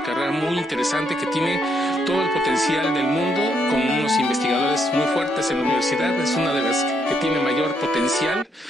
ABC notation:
X:1
M:4/4
L:1/16
Q:1/4=85
K:D
V:1 name="Violin"
z16 | d e2 f d e f a g f2 e d c2 B | A B c d e g f e d B2 c d4 |]
V:2 name="Violin"
E F ^G A B d c B A F2 G A4 | F2 A6 G4 F2 G2 | A4 G4 F4 B2 A G |]
V:3 name="Viola"
E4 D4 C4 F2 E D | D2 C2 B,2 A,2 B,2 C2 D2 E2 | C2 B,2 C4 D4 E2 F2 |]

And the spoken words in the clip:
carrera muy interesante que tiene todo el potencial del mundo con unos investigadores muy fuertes en la universidad. Es una de las que tiene mayor potencial